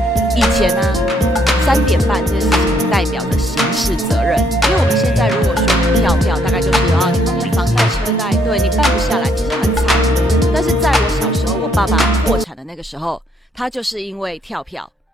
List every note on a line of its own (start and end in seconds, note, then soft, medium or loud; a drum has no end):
0.00 4.10 C3 medium
0.00 0.90 F4 medium
0.00 0.43 F5 loud
0.00 12.44 A#5 medium
0.15 0.52 C2 loud
0.15 4.10 F#3 medium
0.15 0.41 A3 medium
0.15 kick medium
0.15 shaker medium
0.30 open hi-hat soft
0.30 shaker soft
0.41 0.81 A#3 medium
0.41 0.93 C#5 loud
0.41 clap loud
0.41 open hi-hat medium
0.41 low woodblock medium
0.41 shaker soft
0.56 0.66 F#1 medium
0.56 open hi-hat soft
0.69 shaker medium
0.81 0.93 A3 medium
0.81 5.18 D#4 loud
0.81 kick loud
0.81 open hi-hat soft
0.81 shaker soft
0.94 1.06 F#1 medium
0.94 1.08 F4 medium
0.94 1.22 C#5 loud
0.94 open hi-hat medium
0.94 shaker soft
1.09 clap soft
1.21 1.84 C2 medium
1.21 1.34 A#3 loud
1.21 1.99 C5 loud
1.21 kick loud
1.21 shaker medium
1.35 open hi-hat soft
1.35 low woodblock medium
1.35 shaker soft
1.48 clap loud
1.48 open hi-hat medium
1.48 shaker soft
1.62 open hi-hat soft
1.73 1.99 A3 medium
1.73 shaker medium
1.88 1.98 D#2 medium
1.88 open hi-hat soft
1.88 shaker soft
1.99 2.39 A#3 medium
1.99 2.04 C5 medium
1.99 kick loud
1.99 open hi-hat medium
1.99 shaker soft
2.03 3.84 A#4 loud
2.14 open hi-hat soft
2.26 2.63 C2 medium
2.26 kick medium
2.26 shaker medium
2.40 2.51 A3 medium
2.40 open hi-hat soft
2.40 shaker soft
2.52 2.66 F4 medium
2.52 clap loud
2.52 open hi-hat medium
2.52 low woodblock medium
2.52 shaker soft
2.67 2.77 F#1 medium
2.67 open hi-hat soft
2.79 2.92 A#3 medium
2.79 shaker medium
2.93 kick loud
2.93 open hi-hat soft
2.93 shaker soft
3.05 open hi-hat medium
3.05 shaker soft
3.20 open hi-hat soft
3.31 3.43 F#1 medium
3.31 3.56 A3 medium
3.31 kick loud
3.31 shaker medium
3.46 open hi-hat soft
3.46 shaker soft
3.58 3.97 A#3 medium
3.58 clap loud
3.58 open hi-hat medium
3.58 shaker soft
3.72 open hi-hat soft
3.84 3.96 F#1 medium
3.84 shaker medium
3.98 4.09 A3 medium
3.98 open hi-hat soft
3.98 shaker soft
4.10 8.31 C#3 medium
4.10 4.24 F4 medium
4.10 4.60 F5 loud
4.10 kick loud
4.10 open hi-hat soft
4.10 shaker soft
4.34 4.73 A#1 medium
4.34 4.50 A#3 loud
4.34 10.00 F4 medium
4.34 kick medium
4.34 shaker medium
4.40 8.31 F3 medium
4.51 open hi-hat soft
4.51 shaker soft
4.63 5.12 C#5 loud
4.63 clap loud
4.63 open hi-hat medium
4.63 low woodblock medium
4.63 shaker soft
4.77 4.87 F2 medium
4.77 open hi-hat soft
4.89 5.14 A3 medium
4.89 shaker medium
5.04 kick loud
5.04 open hi-hat soft
5.04 shaker soft
5.16 5.27 A#2 medium
5.16 5.41 A#3 medium
5.16 5.22 D#5 loud
5.16 open hi-hat medium
5.16 shaker soft
5.21 5.42 C#5 loud
5.30 clap soft
5.42 6.05 A#1 medium
5.42 5.55 F3 medium
5.42 6.21 C5 loud
5.42 5.47 C#5 medium
5.42 kick loud
5.42 shaker medium
5.56 5.67 A3 medium
5.56 open hi-hat soft
5.56 low woodblock medium
5.56 shaker soft
5.68 5.82 F4 medium
5.68 clap loud
5.68 open hi-hat soft
5.68 shaker soft
5.83 open hi-hat soft
5.94 6.08 A#3 loud
5.94 shaker medium
6.09 6.19 C#2 medium
6.09 open hi-hat soft
6.09 shaker soft
6.21 6.27 C5 medium
6.21 kick loud
6.21 open hi-hat medium
6.21 shaker soft
6.26 8.05 A#4 medium
6.35 open hi-hat soft
6.47 6.84 A#1 loud
6.47 6.72 A3 medium
6.47 kick medium
6.47 shaker medium
6.62 open hi-hat soft
6.62 shaker soft
6.73 6.98 A#3 medium
6.73 clap loud
6.73 open hi-hat medium
6.73 low woodblock medium
6.73 shaker soft
6.88 6.98 F2 medium
6.88 open hi-hat soft
7.00 7.13 F3 medium
7.00 shaker medium
7.14 7.25 A3 medium
7.14 kick loud
7.14 open hi-hat soft
7.14 shaker soft
7.26 7.40 F4 medium
7.26 open hi-hat medium
7.26 shaker soft
7.40 open hi-hat soft
7.52 7.66 A#3 medium
7.52 kick loud
7.52 shaker medium
7.67 7.88 A#2 loud
7.67 open hi-hat soft
7.67 shaker soft
7.79 clap medium
7.79 open hi-hat soft
7.79 shaker soft
7.93 8.03 F1 loud
7.93 open hi-hat soft
8.05 8.30 A3 medium
8.05 shaker medium
8.19 open hi-hat soft
8.19 shaker soft
8.31 12.44 C3 medium
8.31 8.57 A#3 medium
8.31 8.81 D#5 loud
8.31 kick loud
8.31 open hi-hat medium
8.31 shaker soft
8.58 8.94 C2 loud
8.58 8.71 F3 medium
8.58 kick medium
8.58 shaker medium
8.70 8.83 A3 medium
8.70 12.44 D#4 medium
8.70 open hi-hat soft
8.70 shaker soft
8.84 8.98 F4 medium
8.84 9.13 C5 loud
8.84 clap loud
8.84 open hi-hat medium
8.84 low woodblock medium
8.84 shaker soft
8.98 9.08 F#1 medium
8.98 open hi-hat soft
9.10 9.24 A#3 loud
9.10 12.01 A#4 loud
9.10 shaker medium
9.25 kick loud
9.25 open hi-hat soft
9.25 shaker soft
9.37 9.49 F#1 medium
9.37 open hi-hat medium
9.37 shaker soft
9.51 clap soft
9.62 10.26 C2 medium
9.62 9.88 A3 medium
9.62 kick loud
9.62 shaker medium
9.77 open hi-hat soft
9.77 low woodblock medium
9.77 shaker soft
9.89 10.14 A#3 medium
9.89 clap medium
9.89 open hi-hat medium
9.89 shaker soft
10.04 open hi-hat soft
10.15 10.28 F3 medium
10.15 shaker medium
10.29 10.40 D#2 medium
10.29 10.41 A3 medium
10.29 open hi-hat soft
10.29 shaker soft
10.42 10.55 F4 medium
10.42 kick loud
10.42 open hi-hat medium
10.42 shaker soft
10.56 open hi-hat soft
10.68 11.05 C2 loud
10.68 10.82 A#3 loud
10.68 kick medium
10.68 shaker medium
10.83 open hi-hat soft
10.83 shaker soft
10.94 clap loud
10.94 open hi-hat medium
10.94 low woodblock medium
10.94 shaker soft
11.09 11.19 F#1 medium
11.09 open hi-hat soft
11.20 11.46 A3 medium
11.20 shaker medium
11.35 kick loud
11.35 open hi-hat soft
11.35 shaker soft
11.47 11.72 A#3 medium
11.47 open hi-hat medium
11.47 shaker soft
11.73 12.23 C2 medium
11.73 11.86 F3 medium
11.73 kick loud
11.73 shaker medium
11.87 11.99 A3 medium
11.87 open hi-hat soft
11.87 shaker soft
11.99 12.13 F4 medium
11.99 clap medium
11.99 open hi-hat medium
11.99 shaker soft
12.14 open hi-hat soft
12.26 12.38 F#1 loud
12.26 12.40 A#3 loud
12.26 12.44 A4 loud
12.26 shaker medium
12.40 open hi-hat soft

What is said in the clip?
以前呢、啊？三点半这些事情代表着刑事责任，因为我们现在如果说你跳票，嗯、大概就是啊，你后面房贷车贷，对你办不下来，其实很惨。但是在我小时候，我爸爸破产的那个时候，他就是因为跳票。